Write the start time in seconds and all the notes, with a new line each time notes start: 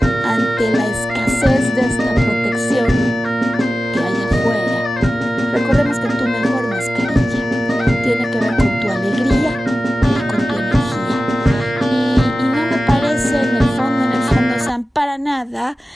Already playing: A#2 A#3
0.02 A#4, concert bass drum, snare
0.20 snare
0.38 snare
0.57 C5
0.74 D5, snare
0.92 snare
1.10 F5, snare
1.27 snare
1.42 G5, concert bass drum, snare
1.46 D5
1.63 snare
1.81 snare
1.99 D#5, snare
2.17 F5, concert bass drum, snare
2.52 D5, snare
2.70 snare
2.85 D5 F5, concert bass drum, snare
3.24 A#4, snare
3.41 snare
3.54 D5
3.59 C5, snare
3.95 D5, snare
4.13 snare
4.31 D#5, concert bass drum, snare
4.67 snare
4.85 D5
4.96 C5
5.02 A#4, concert bass drum, snare
5.20 snare
5.38 snare
5.55 C5, snare
5.72 A#4, concert bass drum, snare
5.86 C5
5.91 A#4, snare
6.05 G#4 A#4, snare
6.26 C5
6.43 D5, snare
6.63 snare
6.72 G5
6.79 F5, snare
6.98 snare
7.05 D#5 G5
7.15 D5, concert bass drum, snare
7.34 snare
7.51 snare
7.69 D#5, snare
7.80 G5
7.87 F5, concert bass drum, snare
8.23 D5, snare
8.41 D#5, snare
8.49 G5 A5
8.58 F5, concert bass drum, snare
8.88 D#5
8.95 D5, snare
9.13 snare
9.30 C5, concert bass drum, snare
9.55 C5 D5
9.66 A#4, snare
9.85 snare
10.02 D4, concert bass drum, snare
10.16 D#4 F4
10.33 F4
10.38 D#4, snare
10.50 D4
10.57 D#4
10.71 D4 F4, concert bass drum, snare
10.83 D4
10.91 C4
11.10 snare
11.28 snare
11.46 A#3, concert bass drum, snare
11.51 G#3
11.60 A#3, snare
11.77 F4
11.81 D4, snare
11.99 snare
12.17 C4, concert bass drum, snare
12.53 A#3, snare
12.71 snare
12.89 D4, concert bass drum, snare
13.03 F4
13.07 D#4
13.25 snare
13.42 snare
13.60 D4, concert bass drum, snare
13.70 D4
13.78 C4
13.96 snare
14.13 snare
14.28 A#3 D4, concert bass drum, snare
14.61 D#4